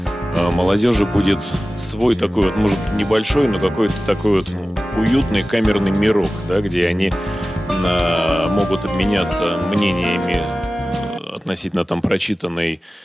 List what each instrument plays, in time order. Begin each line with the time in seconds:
0.05 grand piano F3 G#3 C4 D4 G#4, kick, closed hi-hat
0.22 fretless electric bass G#1
0.36 snare, closed hi-hat
0.51 fretless electric bass F2, kick
0.65 fretless electric bass A#1, snare, open hi-hat
0.82 snare
0.94 fretless electric bass A#1, grand piano F3 G#3 C4 D4 F4, kick, closed hi-hat
1.24 fretless electric bass D2, closed hi-hat
1.40 snare
1.53 fretless electric bass G#1, snare, closed hi-hat
1.83 closed hi-hat
1.99 snare
2.12 fretless electric bass F2, closed hi-hat
2.42 grand piano F3 G#3 C4 D4 A#4 C5, kick, closed hi-hat
2.58 fretless electric bass G#1
2.71 grand piano F5, snare, closed hi-hat
2.87 fretless electric bass F2, kick
3.00 fretless electric bass A#1, grand piano G5, open hi-hat
3.16 muted fretless electric bass stroke
3.29 fretless electric bass A#1, grand piano F3 G#3 C4 D4 G4, kick, closed hi-hat
3.59 fretless electric bass D2, closed hi-hat
3.88 fretless electric bass G#1, snare, closed hi-hat
4.18 open hi-hat
4.35 snare
4.47 fretless electric bass F2, closed hi-hat
4.76 grand piano F3 G#3 C4 D4 G4, kick, closed hi-hat
4.92 fretless electric bass G#1
5.06 snare, closed hi-hat
5.22 fretless electric bass F2, kick
5.35 fretless electric bass A#1, open hi-hat
5.51 muted fretless electric bass stroke
5.64 fretless electric bass A#1, grand piano F3 G#3 C4 D4 G#4, kick, closed hi-hat
5.93 fretless electric bass D2, closed hi-hat
6.23 fretless electric bass G#1, snare, closed hi-hat
6.53 closed hi-hat
6.70 snare
6.82 fretless electric bass F2, closed hi-hat
7.11 grand piano F3 G#3 C4 D4 G#4, kick, closed hi-hat
7.26 fretless electric bass G#1
7.41 fretless electric bass F1, snare
7.56 fretless electric bass G1, mid tom
7.70 fretless electric bass G#1, tenor saxophone D4, hollow-body jazz guitar D4, snare
7.84 fretless electric bass A#1, tenor saxophone F4, hollow-body jazz guitar F4, floor tom
7.99 fretless electric bass A#1, grand piano F3 G#3 C4 D4 G4, kick, closed hi-hat
8.14 tenor saxophone D#4, hollow-body jazz guitar D#4, closed hi-hat
8.28 tenor saxophone D4, hollow-body jazz guitar D4, muted fretless electric bass stroke, kick, closed hi-hat
8.44 fretless electric bass A#1, closed hi-hat
8.58 snare, closed hi-hat
8.75 snare
8.87 fretless electric bass A#1, tenor saxophone C4, hollow-body jazz guitar C4, closed hi-hat
9.01 tenor saxophone A#3, hollow-body jazz guitar A#3, kick, snare, closed hi-hat
9.16 fretless electric bass D#2, grand piano F#3 A#3 C4 D#4 F4, closed hi-hat
9.30 tenor saxophone D#4, hollow-body jazz guitar D#4, kick
9.45 hollow-body jazz guitar D4, tenor saxophone D4, muted fretless electric bass stroke, closed hi-hat
9.61 fretless electric bass F#2, closed hi-hat
9.75 hollow-body jazz guitar C4, tenor saxophone C4, snare, closed hi-hat
9.90 fretless electric bass A#1
10.02 grand piano F#3 A#3 C4 D#4 F4, tenor saxophone A#3, hollow-body jazz guitar A#3, open hi-hat
10.20 muted fretless electric bass stroke, snare, closed hi-hat
10.33 fretless electric bass C2, grand piano G3 A#3 C4 D4 F4, kick, closed hi-hat
10.50 closed hi-hat
10.63 kick, closed hi-hat
10.79 fretless electric bass C2, closed hi-hat
10.93 snare, closed hi-hat
11.09 closed hi-hat